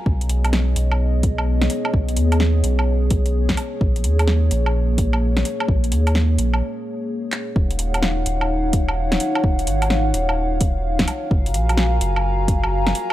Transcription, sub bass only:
X:1
M:4/4
L:1/8
Q:"Swing 16ths" 1/4=128
K:Ebm
V:1 name="Sub bass" clef=bass
=B,,,3 B,,,4 z | =B,,, ^D,,2 B,,,4 z | B,,, E,,2 B,,,4 z | B,,, E,,2 B,,, z4 |
E,,,3 E,,,4 z | E,,, A,,,2 E,,,4 z | G,,, B,,,2 G,,,4 z |]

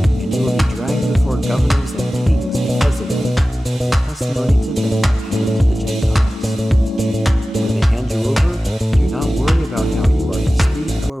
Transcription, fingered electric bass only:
X:1
M:4/4
L:1/16
Q:1/4=108
K:Bm
V:1 name="Fingered electric bass" clef=bass
B,,, z B,, B,, B,,, z B,, B,, B,,,2 B,, B,, B,,, z B,, B,, | B,,, z B,, B,, B,,, z B,, B,, B,,,2 B,, B,, B,,, z B,, B,, | A,,, z A,, A,, A,,, z A,, A,, A,,,2 A,, A,, A,,, z A,, A,, | A,,, z A,, A,, A,,, z A,, A,, A,,,2 A,, A,, A,,,2 A,, A,, |
D,, z A,,, A,,, D,, z A,,, A,,, D,,2 A,,, A,,, D,, z A,,, A,,, |]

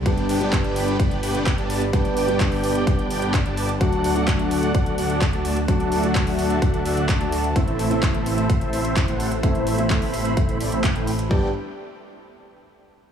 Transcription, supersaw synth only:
X:1
M:4/4
L:1/16
Q:1/4=128
K:G
V:1 name="Supersaw synth"
[B,DGdg]2 [B,DGdg]3 [B,DGdg]3 [B,DGd]2 [B,DGdg]3 [B,DGda]2 z | [B,DGdg]2 [B,DGdg]3 [B,DGdg]3 [B,DGg]2 [B,DGdg]3 [B,DGda]2 z | [A,DFdf]2 [A,DFdf]3 [A,DFdf]3 [DFf]2 [A,DFdf]3 [A,DFda]2 z | [A,DFdf]2 [A,DFdf]3 [A,DFdf]3 [A,DFdf]2 [A,DFdf]3 [A,DFda]2 z |
[A,CEce]2 [A,CEce]3 [A,CEce]3 [A,CEce]2 [A,CEce]3 [A,CEcf]2 z | [A,CEce]2 [A,CEce]3 [A,CEce]3 [A,CEce]2 [A,CEcd] [A,CEce]2 [A,CEcg] z2 | [B,DGdg]2 z12 z2 |]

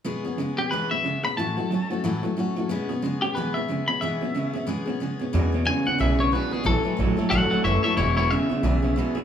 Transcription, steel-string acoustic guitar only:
X:1
M:4/4
L:1/8
Q:"Swing" 1/4=182
K:E
V:1 name="Steel-string acoustic guitar"
[E,G,B,CG] [B,CG] [G,B,CG] [B,CG] [E,G,B,CG] [B,CG] [G,B,CG] [B,CG] | [A,,E,F,A,CF] [F,A,CF] [F,A,CF] [F,A,CF] [A,,E,F,A,CF] [F,A,CF] [F,A,CF] [F,A,CF] | [E,G,B,CG] [B,CG] [G,B,CG] [B,CG] [E,G,B,CG] [B,CG] [G,B,CG] [B,CG] | [E,G,B,CG] [B,CG] [G,B,CG] [B,CG] [E,G,B,CG] [B,CG] [G,B,CG] [B,CG] |
[E,G,B,CG] [B,CG] [G,B,CG] [B,CG] [E,G,B,CG] [B,CG] [G,B,CG] [B,CG] | [A,,E,F,A,CA] [F,A,CA] [F,A,CA] [F,A,CA] [A,,E,F,A,CA] [F,A,CA] [F,A,CA] [F,A,CA] | [E,G,B,CG] [B,CG] [G,B,CG] [B,CG] [E,G,B,CG] [B,CG] [G,B,CG] [B,CG] |]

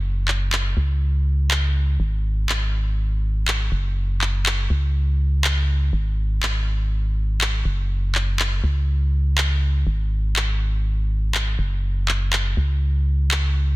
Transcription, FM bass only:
X:1
M:4/4
L:1/8
Q:"Swing 16ths" 1/4=122
K:Db
V:1 name="FM bass" clef=bass
G,,,3 D,,4- D,, | A,,,6- A,,, G,,,- | G,,,3 D,,4- D,, | A,,,6- A,,, G,,,- |
G,,,3 D,,4- D,, | A,,,6- A,,, G,,,- | G,,,3 D,,4- D,, |]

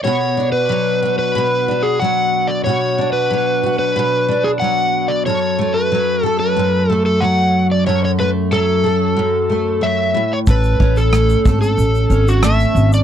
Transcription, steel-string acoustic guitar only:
X:1
M:4/4
L:1/8
Q:1/4=92
K:Bdor
V:1 name="Steel-string acoustic guitar"
[B,,F] D F, F B,, D F,2 | [B,,F] D F, F B,, D F,2 | [F,,A] A, F, A F,, A, F,2 | [F,,A] A, F, A F,, A, F, A,, |
[A,,A] C A, A2 C A,2 |]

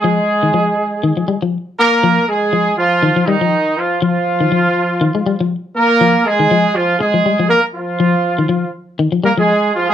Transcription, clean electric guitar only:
X:1
M:4/4
L:1/16
Q:"Swing 16ths" 1/4=121
K:Ebmix
V:1 name="Clean electric guitar" clef=bass
F,2 z E, F,2 z2 E, F, G, F,2 z3 | F,2 z2 F,2 z2 E, F, G, F,2 z3 | F,2 z E, F,2 z2 E, A, G, F,2 z3 | F,2 z E, F,2 z3 F, G, F,2 z3 |
F,2 z E, F,2 z2 E, F, G, F,2 z3 |]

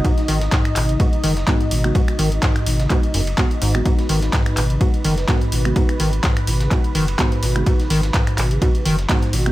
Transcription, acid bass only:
X:1
M:4/4
L:1/16
Q:"Swing 16ths" 1/4=126
K:G#m
V:1 name="Acid bass" clef=bass
G,, z D, z G,,2 B,, C, G,, z D, z G,,2 B,, C, | G,, z D, z G,,2 B,, C, G,, z F,, z G,, z G,, B,, | G,, z D, z G,,2 B,, C, G,, z D, z G,,2 B,, C, | G,, z D, z G,,2 B,, C, G,, z D, z G,,2 B,, C, |
G,, z D, z G,,2 B,, C, G,, z D, z G,,2 B,, C, |]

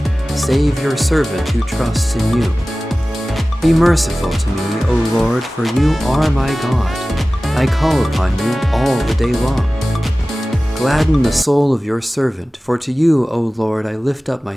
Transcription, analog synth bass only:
X:1
M:4/4
L:1/16
Q:"Swing 16ths" 1/4=126
K:A
V:1 name="Analog synth bass" clef=bass
z2 D,,2 z A,,, z2 D,, z2 D,, z2 A,,,2 | z2 A,,,2 z E,,, z2 A,,, z2 A,,, z2 E,,,2 | z2 E,,,2 z B,,, z2 E,,, z2 E,,, z4 | z2 A,,,2 z E,,, z2 A,,, z2 E,,,2 z D,,2 |
z2 D,,2 z A,,, z2 D,, z2 A,,,2 z A,,,2 | z2 A,,,2 z E,,, z2 A,,, z2 E,,,2 z E,,,2 |]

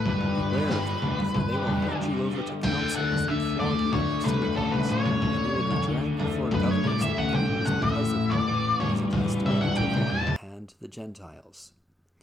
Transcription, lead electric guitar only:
X:1
M:4/4
L:1/16
Q:1/4=93
K:D
V:1 name="Lead electric guitar"
B12 z4 | g2 f2 e2 d2 c2 B2 A B c2- | c4 z4 B c d e f g2 f | e3 d3 c2 z2 e f g2 a2 |]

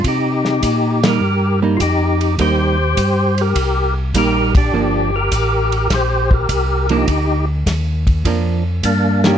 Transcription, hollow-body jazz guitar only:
X:1
M:4/4
L:1/8
Q:"Swing" 1/4=102
K:Gm
V:1 name="Hollow-body jazz guitar"
z3 [G,B,E] z [G,B,E] z2 | [G,B,E] z4 z [G,B,E] z | [F,B,D] z6 [F,B,D] | z4 [F,B,D] z2 [E,B,^CG] |]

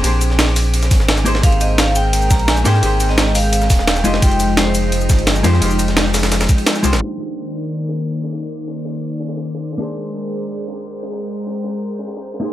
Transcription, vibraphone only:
X:1
M:4/4
L:1/16
Q:1/4=172
K:Cm
V:1 name="Vibraphone"
z16 | f2 e2 f2 g4 b2 a2 g2- | g3 e3 f8 e2 | g4 c8 z4 |
z16 | z16 | z16 | z16 |
z16 |]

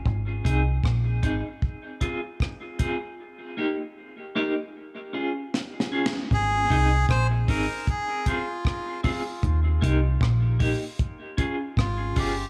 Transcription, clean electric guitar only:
X:1
M:4/4
L:1/8
Q:1/4=77
K:Ab
V:1 name="Clean electric guitar"
z [CEA] z [CEA] z [CFA] z [CFA] | z [B,EG] z [B,EG] z [DFA] z [DFA] | z [CEA] z [CEA] z [CFA] z [CFA] | z [B,EG] z [B,EG] z [DFA] z [DFA] |]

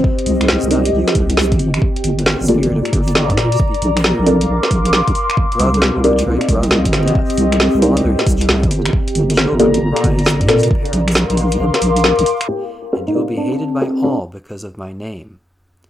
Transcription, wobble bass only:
X:1
M:4/4
L:1/16
Q:"Swing 16ths" 1/4=135
K:Cm
V:1 name="Wobble bass" clef=bass
z2 C,,3 C,,3 C,, z C,,3 G,,,3 | z2 G,,,3 G,,,3 G,,, z G,,,3 B,,3 | z2 B,,,3 B,,,3 B,,, z B,,,3 B,,, z2 | z2 C,,3 C,,3 C,, z C,,3 G,,,3 |
z2 C,,3 C,,3 C,, z C,,3 G,,,3 | z2 G,,,3 G,,,3 G,,, z G,,,3 B,,3 | z2 B,,,3 B,,,3 B,,, z B,,,3 B,,, z2 | z16 |]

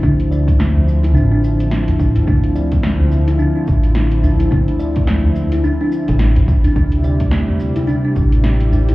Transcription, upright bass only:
X:1
M:4/4
L:1/16
Q:"Swing 16ths" 1/4=107
K:Dm
V:1 name="Upright bass" clef=bass
D,,8 A,,,6 A,,, z | D,,8 z2 A,,,6 | D,,8 z3 A,,,3 A,,, z | D,,8 z2 A,,,6 |]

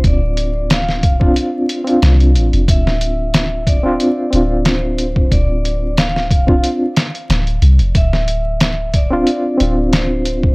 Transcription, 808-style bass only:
X:1
M:4/4
L:1/16
Q:"Swing 16ths" 1/4=91
K:Dm
V:1 name="808-style bass" clef=bass
D,,,8 z4 C,,2 A,,, F,,, | D,,,8 z2 D,,,6 | D,,,8 z4 D,,,2 C,, F,,, | D,,,8 z2 D,,,6 |]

